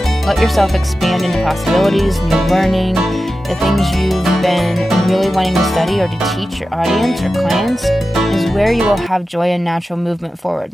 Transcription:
0.04 upright bass D2, steel-string acoustic guitar D3 F#5, fiddle A4
0.21 fiddle G4, steel-string acoustic guitar E5
0.36 upright bass D2, steel-string acoustic guitar D3 A3 D4 F#4 D5, mandolin A3 F#4 D5 A5, fiddle F#4
0.54 steel-string acoustic guitar D4 F#4 C#5, fiddle E4
0.69 upright bass C#2, steel-string acoustic guitar A2 D5, fiddle F#4
0.88 fiddle A3, steel-string acoustic guitar F#4
1.01 upright bass B1, steel-string acoustic guitar D3 A3 D4 F#4 A4, mandolin A3 F#4 D5 A5, fiddle D4
1.17 steel-string acoustic guitar D4 F#4 D5, fiddle F#4
1.33 upright bass A1, steel-string acoustic guitar A2 C#5, fiddle E4
1.50 fiddle D4, steel-string acoustic guitar B4
1.65 steel-string acoustic guitar E3 A3 C#4 E4 A4, mandolin A3 E4 C#5 A5, five-string banjo A3 C#4 E4, fiddle C#4
1.83 fiddle B3, steel-string acoustic guitar G4
1.98 upright bass E1, steel-string acoustic guitar E2 A4, fiddle C#4
2.15 fiddle D4, steel-string acoustic guitar B4
2.30 steel-string acoustic guitar E3 A3 C#4 E4 C#5, mandolin A3 E4 C#5 A5, five-string banjo A3 C#4 E4, fiddle E4
2.47 steel-string acoustic guitar C#4 E4 C#5, fiddle E4
2.63 upright bass A1, steel-string acoustic guitar A2
2.95 steel-string acoustic guitar E3 A3 C#4 E4, mandolin A3 E4 C#5 A5, five-string banjo A3 C#4 E4
3.12 steel-string acoustic guitar C#4 E4
3.28 upright bass B1, steel-string acoustic guitar B2
3.45 fiddle F#4, steel-string acoustic guitar D5
3.60 upright bass C#2, steel-string acoustic guitar C#3 E5, mandolin A3 E4 C#5 A5, five-string banjo A3 C#4 E4, fiddle A4
3.78 fiddle G4, steel-string acoustic guitar F5
3.92 upright bass D2, steel-string acoustic guitar D3 F#5, fiddle A4
4.11 fiddle G4, steel-string acoustic guitar E5
4.24 steel-string acoustic guitar F#3 A3 E4 F#4 D5, mandolin A3 E4 D5 F#5, five-string banjo A3 D4, fiddle F#4
4.42 fiddle E4, steel-string acoustic guitar E4 F#4 C#5
4.57 upright bass A1, steel-string acoustic guitar A2 D5, fiddle F#4
4.76 fiddle E4, steel-string acoustic guitar C#5
4.90 steel-string acoustic guitar F#3 A3 E4 F#4 B4, mandolin A3 E4 D5 F#5, five-string banjo A3 D4, fiddle D4
5.08 fiddle C#4, steel-string acoustic guitar E4 F#4 A#4
5.23 upright bass D2, steel-string acoustic guitar D3 A4, fiddle D4
5.34 fiddle F#4, steel-string acoustic guitar D5
5.45 fiddle A4, steel-string acoustic guitar F#5
5.54 steel-string acoustic guitar F#3 A3 E4 F#4 A5, mandolin A3 E4 D5 F#5, five-string banjo A3 D4, fiddle D5
5.72 fiddle B4, steel-string acoustic guitar G5
5.86 upright bass A1, steel-string acoustic guitar G2 F#5, fiddle A4
6.20 steel-string acoustic guitar F#2, mandolin A3 E4 D5 F#5, five-string banjo A3 D4
6.52 steel-string acoustic guitar E2, upright bass E2
6.84 steel-string acoustic guitar E3 G#3 B3 E4, five-string banjo G#3 B3 E4, mandolin B3 E4 B4 G#5
7.03 steel-string acoustic guitar F#5
7.17 upright bass B1, steel-string acoustic guitar F#2 E5
7.34 steel-string acoustic guitar C#5
7.50 steel-string acoustic guitar G#2 D5, five-string banjo G#3 B3 E4, mandolin B3 E4 B4 G#5
7.68 steel-string acoustic guitar B4
7.82 upright bass A1, steel-string acoustic guitar A2 C#5
8.01 steel-string acoustic guitar B4
8.14 steel-string acoustic guitar E3 A3 C#4 E4 A4, mandolin A3 E4 C#5 A5, five-string banjo A3 C#4 E4
8.33 steel-string acoustic guitar G4
8.46 upright bass E1, steel-string acoustic guitar B2 A4
8.66 steel-string acoustic guitar G4
8.79 steel-string acoustic guitar A2 F#4, mandolin A3 E4 C#5 A5, five-string banjo A3 C#4 E4
8.97 steel-string acoustic guitar F4

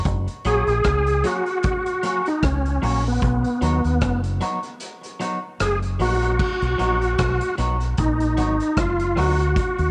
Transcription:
0.05 fingered electric bass F#1, kick, closed hi-hat
0.28 closed hi-hat
0.45 fingered electric bass A#1, clean electric guitar F#3 A#3 C#4 F#4, tonewheel organ G#4, closed hi-hat
0.67 fingered electric bass A#1, closed hi-hat
0.84 fingered electric bass C#2, kick, cross-stick, closed hi-hat
1.07 closed hi-hat
1.24 clean electric guitar F#3 A#3 C#4 F#4, tonewheel organ F#4, closed hi-hat
1.46 closed hi-hat
1.63 kick, closed hi-hat
1.86 closed hi-hat
2.03 clean electric guitar F#3 A#3 C#4 F#4, closed hi-hat
2.26 tonewheel organ D#4, closed hi-hat
2.43 fingered electric bass C#2, tonewheel organ C#4, kick, cross-stick, closed hi-hat
2.66 closed hi-hat
2.82 fingered electric bass A#1, clean electric guitar F#3 A#3 C#4 F#4, tonewheel organ C#4, open hi-hat
3.08 tonewheel organ B3
3.22 fingered electric bass B1, kick, closed hi-hat
3.44 closed hi-hat
3.61 fingered electric bass D#2, clean electric guitar F#3 B3 D#4 F#4, closed hi-hat
3.84 fingered electric bass D#2, closed hi-hat
4.01 fingered electric bass F#1, kick, cross-stick, closed hi-hat
4.24 closed hi-hat
4.41 clean electric guitar F#3 B3 D#4 F#4, closed hi-hat
4.63 closed hi-hat
4.80 closed hi-hat
5.03 closed hi-hat
5.20 clean electric guitar F#3 B3 D#4 F#4, closed hi-hat
5.60 fingered electric bass F#1, tonewheel organ G#4, cross-stick, closed hi-hat
5.82 closed hi-hat
6.00 fingered electric bass A#1, clean electric guitar F#3 B3 D#4 F#4, tonewheel organ F#4, open hi-hat
6.22 clean electric guitar F#3 B3 D#4 F#4, closed hi-hat
6.39 kick, crash
6.62 fingered electric bass B1, closed hi-hat
6.78 fingered electric bass A#1, clean electric guitar F#3 B3 D#4 F#4, closed hi-hat
7.01 closed hi-hat
7.18 fingered electric bass B1, kick, cross-stick, closed hi-hat
7.41 closed hi-hat
7.58 fingered electric bass B1, clean electric guitar F#3 B3 D#4 F#4, closed hi-hat
7.80 closed hi-hat
7.97 fingered electric bass A#1, tonewheel organ D#4, kick, closed hi-hat
8.20 closed hi-hat
8.37 fingered electric bass G#1, clean electric guitar F#3 B3 D#4 F#4, closed hi-hat
8.60 closed hi-hat
8.77 fingered electric bass F#1, tonewheel organ F4, kick, cross-stick, closed hi-hat
9.00 closed hi-hat
9.16 fingered electric bass D2, clean electric guitar F#3 B3 D#4 F#4, tonewheel organ F#4, cross-stick, open hi-hat
9.39 closed hi-hat
9.56 kick, closed hi-hat
9.78 fingered electric bass D#2, closed hi-hat

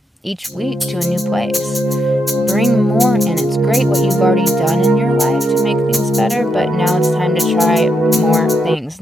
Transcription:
0.44 analog synth pad C#3 G#3 F4 C5, shaker
0.81 shaker
1.02 shaker
1.18 shaker
1.54 shaker
1.75 shaker
1.91 shaker
2.28 shaker
2.48 shaker
2.64 shaker
3.01 shaker
3.21 shaker
3.37 analog synth pad A#4, shaker
3.74 shaker
3.95 shaker
4.11 shaker
4.47 shaker
4.67 shaker
4.84 shaker
5.20 shaker
5.41 shaker
5.57 shaker
5.94 shaker
6.14 shaker
6.30 analog synth pad D#3 A3 F#4 B4, shaker
6.87 shaker
7.03 shaker
7.40 shaker
7.61 shaker
7.76 shaker
8.13 shaker
8.33 shaker
8.50 shaker

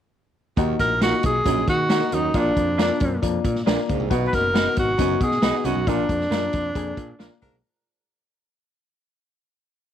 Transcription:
0.57 picked electric bass D#2, baritone saxophone D#2, upright piano A#3 D#4 F#4, kick, closed hi-hat
0.79 picked electric bass A#1, tenor saxophone A#4, kick, snare, closed hi-hat
1.01 clean electric guitar A#3 D#4 F#4 A#4, upright piano A#3 D#4 F4, tenor saxophone F#4, snare, closed hi-hat
1.23 picked electric bass B1, tenor saxophone G#4, kick, closed hi-hat
1.45 picked electric bass A#1, baritone saxophone F#2, upright piano A#3 D#4 G#4, kick, closed hi-hat
1.68 picked electric bass D#3, tenor saxophone F#4, kick, closed hi-hat
1.89 clean electric guitar A#3 D#4 F#4 A#4, upright piano A#3 D#4 F#4, snare, closed hi-hat
2.12 picked electric bass D#2, baritone saxophone F#2, tenor saxophone D#4, closed hi-hat
2.34 picked electric bass A#1, baritone saxophone A#2, upright piano A#3 D4 F4, tenor saxophone D4, kick, closed hi-hat
2.57 picked electric bass F2, kick, closed hi-hat
2.78 clean electric guitar A#3 D4 F4 A#4, upright piano A#3 D4 F4, tenor saxophone D4, snare, closed hi-hat
3.00 picked electric bass F#2, kick, closed hi-hat
3.22 picked electric bass F2, upright piano A#3 D4 F4, kick, closed hi-hat
3.45 picked electric bass A#2, kick, closed hi-hat
3.55 snare
3.66 picked electric bass A#1, clean electric guitar A#3 D4 F4 A#4, upright piano A#3 D4 F4, snare, closed hi-hat
3.89 picked electric bass C#2, baritone saxophone G#2, kick, closed hi-hat
4.00 picked electric bass C2
4.10 picked electric bass B1, baritone saxophone B2, upright piano B3 D#4 F#4, kick, closed hi-hat
4.27 tenor saxophone B4
4.33 picked electric bass F#1, tenor saxophone A#4, kick, snare, closed hi-hat
4.54 upright piano B3 D#4 F#4, clean electric guitar B3 D#4 F#4 B4, snare, closed hi-hat
4.76 picked electric bass G#1, tenor saxophone F#4, kick, closed hi-hat
4.98 picked electric bass F#1, baritone saxophone F#2, upright piano B3 D#4 F#4, kick, closed hi-hat
5.21 picked electric bass B2, tenor saxophone G#4, kick, closed hi-hat
5.31 snare
5.42 picked electric bass B1, upright piano B3 D#4 F#4, clean electric guitar B3 D#4 F#4 B4, snare, closed hi-hat
5.65 picked electric bass C2, baritone saxophone F#2, tenor saxophone F#4, closed hi-hat
5.75 picked electric bass B1
5.87 picked electric bass A#1, baritone saxophone A#2, upright piano A#3 D4 F4, tenor saxophone D4, kick, closed hi-hat
6.09 picked electric bass F2, kick, closed hi-hat
6.20 snare
6.30 picked electric bass F#2, clean electric guitar A#3 D4 F4 A#4, upright piano A#3 D4 D#4, snare, closed hi-hat
6.37 upright piano F4
6.53 picked electric bass F2, kick, closed hi-hat
6.75 picked electric bass F2, upright piano A#3 D4 G#4, kick, closed hi-hat
6.97 picked electric bass A#2, kick, closed hi-hat
7.19 picked electric bass A#1, clean electric guitar A#3 D4 F4 A#4, upright piano A#3 D4 F4, horn section D4 F4 A#4, snare, closed hi-hat
7.42 picked electric bass C2, baritone saxophone G#2, horn section D4 F4 A#4, kick, open hi-hat
7.53 picked electric bass B1

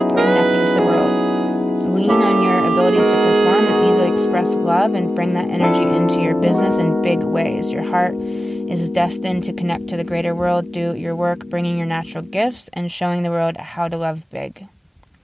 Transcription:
Already playing: tine electric piano F#3 B3 C#4 D#4 E4 G#4 E5
0.14 tine electric piano F#3 B3 C#4 D#4 E4 G#4, tenor saxophone B4
0.75 tine electric piano F#3 B3 C#4 D#4 E4 G#4
0.79 tenor saxophone G#4
2.08 tine electric piano A#3 C#4 E4 G4 A4, tenor saxophone G4
2.81 tenor saxophone G#4
2.96 tine electric piano G#3 B3 D#4 F#4 A#4
3.67 tine electric piano G#3 B3 D#4 F#4 G#4
5.60 tine electric piano F3 C4 D4 E4 A4
6.42 tine electric piano G#3 B3
6.50 tine electric piano D#4
6.54 tine electric piano F#4 A#4

